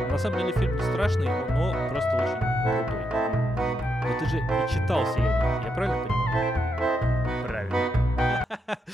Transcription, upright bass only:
0.10 F#2
0.56 B1
1.02 F#2
1.48 B1
1.95 F#2
2.41 A1
2.87 A1
3.33 B1
3.79 B1
4.25 A1
4.71 F#2
5.17 B1
5.63 B1
6.09 A1
6.55 E2
7.02 B1
7.48 F#2
7.95 B1
8.40 A1

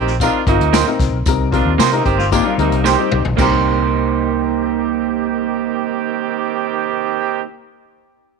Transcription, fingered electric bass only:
Already playing: A#1
0.47 G1
0.60 D2
0.99 C2
1.12 B1
1.26 C2
1.65 D#2
1.79 C3
2.05 G1
2.58 D2
2.72 C2
3.12 C2
3.26 B1
3.38 C2

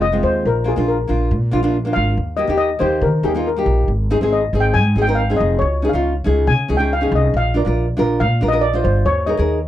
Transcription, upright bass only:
Already playing: F1
0.23 D#2
0.45 A#1
0.77 A#1
1.10 A#1
1.31 A#2
1.53 A#1
1.96 G#1
2.17 D#2
2.48 D#2
2.81 D#2
3.01 D#3
3.23 D#2
3.66 A#1
3.88 G#1
4.21 G#1
4.53 G#1
4.74 G#2
4.95 G#1
5.40 F1
5.62 C#2
5.93 C#2
6.26 C#2
6.47 C#3
6.69 C#2
7.12 C2
7.34 A#1
7.66 A#1
7.99 A#1
8.21 A#2
8.42 A#1
8.85 G1
9.06 D#2
9.39 D#2

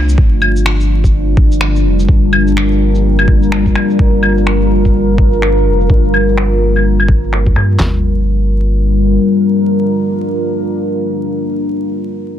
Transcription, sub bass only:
Already playing: C2
0.18 G1
1.84 F1
2.08 G1
3.99 G1
5.66 F1
5.90 G1
7.46 D2
7.56 G2
7.79 G1

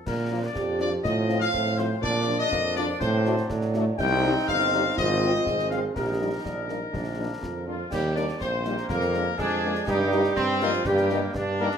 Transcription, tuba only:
0.06 A#2
0.55 F2
1.04 A2
1.53 A2
2.02 A#2
2.52 F2
3.01 A2
3.50 A2
3.99 C2
4.48 G1
4.98 G#1
5.47 G#1
5.95 A#1
6.45 A#1
6.93 A#1
7.42 F2
7.91 D#2
8.41 A#1
8.90 F2
9.39 F2
9.88 G2
10.37 G2
10.86 G2
11.34 G2

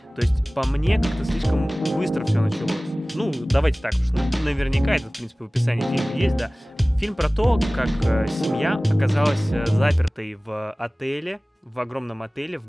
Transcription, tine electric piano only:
0.85 D#3 F3 G#3
0.90 A#3
1.43 D#3 F3 G#3
1.47 C4
1.82 D#3 F3
1.88 G#3 C4
4.14 C#3 F3 A#3
4.18 C4
4.72 C#3 F3 A#3
4.76 C#4
5.78 C#3 F3 A#3
5.82 C4
6.19 C#3 F3 A#3
6.23 C4
7.42 D#3 F3 G#3
7.47 A#3
8.01 D#3 F3 G#3
8.05 C4
8.40 D#3 F3
8.46 G#3 C4
9.48 D#3 F3 G#3
9.53 C4
9.65 D#3 F3 G#3
9.70 D#4

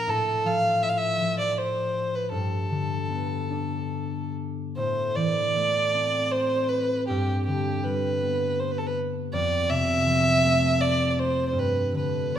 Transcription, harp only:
Already playing: A#2 F3 A#3 D4
0.07 A2
0.45 F3
0.82 F4
1.20 F3
2.31 G2
2.70 D3
3.10 B3
3.51 D4
4.77 A2
5.16 E3
5.56 A3
5.94 C4
7.09 G2
7.47 D3
7.86 G3
8.24 B3
9.33 F2
9.70 C3
10.06 F3
10.43 A3
11.52 G2
11.93 D3
12.32 B3

